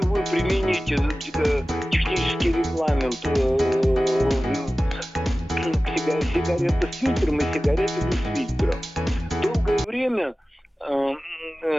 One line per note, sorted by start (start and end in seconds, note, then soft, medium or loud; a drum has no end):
0.02 0.12 E2 medium
0.02 kick loud
0.02 closed hi-hat loud
0.02 shaker soft
0.15 0.60 E3 medium
0.15 0.60 E4 medium
0.15 0.60 G#4 medium
0.15 0.60 D#5 medium
0.15 0.60 F#5 loud
0.15 closed hi-hat soft
0.26 open hi-hat loud
0.26 shaker medium
0.39 0.47 B1 loud
0.39 closed hi-hat soft
0.39 shaker soft
0.50 kick loud
0.50 snare loud
0.50 closed hi-hat loud
0.50 shaker soft
0.63 0.71 G#2 medium
0.63 0.74 E3 medium
0.63 0.74 E4 medium
0.63 0.74 G#4 medium
0.63 0.74 D#5 medium
0.63 0.74 F#5 loud
0.63 closed hi-hat soft
0.74 open hi-hat medium
0.74 shaker medium
0.87 0.94 B1 medium
0.87 closed hi-hat soft
0.87 shaker soft
0.97 1.11 E3 medium
0.97 1.11 C#4 medium
0.97 1.11 A4 medium
0.97 1.11 B4 medium
0.97 1.11 G#5 medium
0.97 kick loud
0.97 closed hi-hat medium
0.97 shaker soft
1.10 finger snap medium
1.10 closed hi-hat soft
1.21 open hi-hat loud
1.21 shaker medium
1.34 1.64 E2 medium
1.34 1.45 E3 medium
1.34 1.45 C#4 medium
1.34 1.45 A4 medium
1.34 1.45 B4 medium
1.34 1.45 G#5 medium
1.34 finger snap medium
1.34 closed hi-hat soft
1.34 shaker soft
1.45 kick loud
1.45 snare loud
1.45 closed hi-hat loud
1.45 shaker soft
1.58 closed hi-hat soft
1.69 1.78 E2 loud
1.69 1.82 E3 medium
1.69 1.82 E4 medium
1.69 1.82 G#4 medium
1.69 1.82 A4 medium
1.69 1.82 F#5 loud
1.69 open hi-hat medium
1.69 shaker medium
1.82 finger snap medium
1.82 closed hi-hat soft
1.82 shaker soft
1.93 2.02 E2 loud
1.93 kick loud
1.93 closed hi-hat medium
1.93 shaker soft
2.06 2.50 E3 medium
2.06 2.50 E4 medium
2.06 2.50 G#4 medium
2.06 2.50 A4 medium
2.06 2.50 F#5 loud
2.06 closed hi-hat soft
2.16 2.26 B1 loud
2.16 open hi-hat loud
2.16 shaker medium
2.29 closed hi-hat soft
2.29 shaker soft
2.40 2.50 E1 medium
2.40 kick loud
2.40 snare loud
2.40 closed hi-hat medium
2.40 shaker soft
2.53 2.64 E3 medium
2.53 2.64 E4 medium
2.53 2.64 G#4 medium
2.53 2.64 A4 medium
2.53 2.64 F#5 loud
2.53 closed hi-hat soft
2.64 2.74 E2 medium
2.64 open hi-hat medium
2.64 shaker medium
2.77 closed hi-hat soft
2.77 shaker soft
2.88 2.97 E2 loud
2.88 3.01 E3 medium
2.88 3.01 E4 medium
2.88 3.01 G#4 medium
2.88 3.01 D#5 medium
2.88 3.01 F#5 medium
2.88 kick loud
2.88 closed hi-hat medium
2.88 shaker soft
3.01 finger snap medium
3.01 closed hi-hat soft
3.12 open hi-hat loud
3.12 shaker medium
3.25 3.55 E2 medium
3.25 3.36 E3 medium
3.25 3.36 E4 medium
3.25 3.36 G#4 medium
3.25 3.36 D#5 medium
3.25 3.36 F#5 medium
3.25 finger snap medium
3.25 closed hi-hat soft
3.25 shaker soft
3.35 kick loud
3.35 snare loud
3.35 closed hi-hat medium
3.35 shaker soft
3.48 closed hi-hat soft
3.59 3.69 E2 loud
3.59 3.73 E3 medium
3.59 3.73 E4 medium
3.59 3.73 G#4 medium
3.59 3.73 D#5 medium
3.59 3.73 F#5 loud
3.59 open hi-hat medium
3.59 shaker medium
3.72 finger snap medium
3.72 closed hi-hat soft
3.72 shaker soft
3.83 3.93 E2 loud
3.83 kick loud
3.83 closed hi-hat medium
3.83 shaker soft
3.96 4.41 E3 medium
3.96 4.41 E4 medium
3.96 4.41 G#4 medium
3.96 4.41 D#5 medium
3.96 4.41 F#5 loud
3.96 closed hi-hat soft
4.07 open hi-hat loud
4.07 shaker medium
4.20 4.28 B1 loud
4.20 closed hi-hat soft
4.20 shaker soft
4.31 kick loud
4.31 snare loud
4.31 closed hi-hat medium
4.31 shaker soft
4.44 4.52 G#2 medium
4.44 4.55 E3 medium
4.44 4.55 E4 medium
4.44 4.55 G#4 medium
4.44 4.55 D#5 medium
4.44 4.55 F#5 loud
4.44 closed hi-hat soft
4.54 open hi-hat loud
4.54 shaker medium
4.68 4.75 B1 medium
4.68 closed hi-hat soft
4.68 shaker soft
4.78 4.88 E2 loud
4.78 4.92 E3 medium
4.78 4.92 C#4 medium
4.78 4.92 A4 medium
4.78 4.92 B4 medium
4.78 4.92 G#5 medium
4.78 kick loud
4.78 closed hi-hat medium
4.78 shaker soft
4.91 finger snap medium
4.91 closed hi-hat soft
5.02 open hi-hat loud
5.02 shaker medium
5.15 5.45 E2 medium
5.15 5.26 E3 medium
5.15 5.26 C#4 medium
5.15 5.26 A4 medium
5.15 5.26 B4 medium
5.15 5.26 G#5 medium
5.15 finger snap medium
5.15 closed hi-hat soft
5.15 shaker soft
5.26 kick loud
5.26 snare loud
5.26 closed hi-hat medium
5.26 shaker soft
5.39 closed hi-hat soft
5.50 5.59 E2 loud
5.50 5.63 E3 medium
5.50 5.63 E4 medium
5.50 5.63 G#4 medium
5.50 5.63 A4 medium
5.50 5.63 F#5 loud
5.50 open hi-hat medium
5.50 shaker medium
5.63 finger snap medium
5.63 closed hi-hat soft
5.63 shaker soft
5.74 kick loud
5.74 closed hi-hat medium
5.74 shaker soft
5.87 6.31 E3 medium
5.87 6.31 E4 medium
5.87 6.31 G#4 medium
5.87 6.31 A4 medium
5.87 6.31 F#5 loud
5.87 closed hi-hat soft
5.97 open hi-hat loud
5.97 shaker medium
6.10 closed hi-hat soft
6.10 shaker soft
6.21 6.52 E2 loud
6.21 kick loud
6.21 snare loud
6.21 closed hi-hat medium
6.21 shaker soft
6.34 6.45 E3 medium
6.34 6.45 E4 medium
6.34 6.45 G#4 medium
6.34 6.45 A4 medium
6.34 6.45 F#5 loud
6.34 closed hi-hat soft
6.45 open hi-hat medium
6.45 shaker medium
6.58 6.66 C#3 medium
6.58 closed hi-hat soft
6.58 shaker soft
6.69 6.78 E2 loud
6.69 6.82 E3 medium
6.69 6.82 E4 medium
6.69 6.82 G#4 medium
6.69 6.82 D#5 medium
6.69 6.82 F#5 medium
6.69 kick loud
6.69 closed hi-hat medium
6.69 shaker soft
6.82 finger snap medium
6.82 closed hi-hat soft
6.93 open hi-hat loud
6.93 shaker medium
7.06 7.36 E2 medium
7.06 7.17 E3 medium
7.06 7.17 E4 medium
7.06 7.17 G#4 medium
7.06 7.17 D#5 medium
7.06 7.17 F#5 medium
7.06 finger snap medium
7.06 closed hi-hat soft
7.06 shaker soft
7.16 kick loud
7.16 snare loud
7.16 closed hi-hat medium
7.16 shaker soft
7.29 closed hi-hat soft
7.40 7.50 E2 loud
7.40 7.54 E3 medium
7.40 7.54 E4 medium
7.40 7.54 G#4 medium
7.40 7.54 D#5 medium
7.40 7.54 F#5 loud
7.40 open hi-hat medium
7.40 shaker medium
7.53 finger snap medium
7.53 closed hi-hat soft
7.53 shaker soft
7.64 7.74 E2 medium
7.64 kick loud
7.64 closed hi-hat medium
7.64 shaker soft
7.77 8.22 E3 medium
7.77 8.22 E4 medium
7.77 8.22 G#4 medium
7.77 8.22 D#5 medium
7.77 8.22 F#5 loud
7.77 closed hi-hat soft
7.88 open hi-hat loud
7.88 shaker medium
8.01 8.09 B1 loud
8.01 shaker soft
8.12 kick loud
8.12 snare loud
8.12 closed hi-hat medium
8.12 shaker soft
8.25 8.33 G#2 medium
8.25 8.36 E3 medium
8.25 8.36 E4 medium
8.25 8.36 G#4 medium
8.25 8.36 D#5 medium
8.25 8.36 F#5 loud
8.25 closed hi-hat soft
8.35 open hi-hat medium
8.35 shaker medium
8.48 8.56 B1 medium
8.48 closed hi-hat soft
8.48 shaker soft
8.59 8.69 E2 loud
8.59 8.73 E3 medium
8.59 8.73 C#4 medium
8.59 8.73 A4 medium
8.59 8.73 B4 medium
8.59 8.73 G#5 medium
8.59 kick loud
8.59 closed hi-hat medium
8.59 shaker soft
8.72 finger snap medium
8.72 closed hi-hat soft
8.83 open hi-hat loud
8.83 shaker medium
8.96 9.26 E2 medium
8.96 9.07 E3 medium
8.96 9.07 C#4 medium
8.96 9.07 A4 medium
8.96 9.07 B4 medium
8.96 9.07 G#5 medium
8.96 finger snap medium
8.96 closed hi-hat soft
8.96 shaker soft
9.07 kick loud
9.07 snare loud
9.07 closed hi-hat medium
9.07 shaker soft
9.20 closed hi-hat soft
9.31 9.40 E2 loud
9.31 9.44 E3 medium
9.31 9.44 E4 medium
9.31 9.44 G#4 medium
9.31 9.44 A4 medium
9.31 9.44 F#5 loud
9.31 open hi-hat medium
9.31 shaker medium
9.44 finger snap medium
9.44 closed hi-hat soft
9.44 shaker soft
9.55 9.64 E2 loud
9.55 kick loud
9.55 closed hi-hat medium
9.55 shaker soft
9.68 9.84 E3 medium
9.68 9.84 E4 medium
9.68 9.84 G#4 medium
9.68 9.84 A4 medium
9.68 9.84 F#5 loud
9.68 closed hi-hat soft
9.78 9.84 B1 loud
9.78 open hi-hat loud
9.78 shaker medium